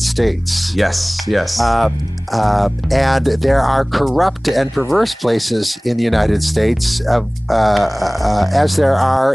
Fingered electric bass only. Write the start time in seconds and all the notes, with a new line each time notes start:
Already playing: A#1
0.19 F1
1.83 D2
2.01 F1
2.42 A#1
2.84 D#2
3.48 A#1
6.13 D#2
6.77 A#1
8.41 F#2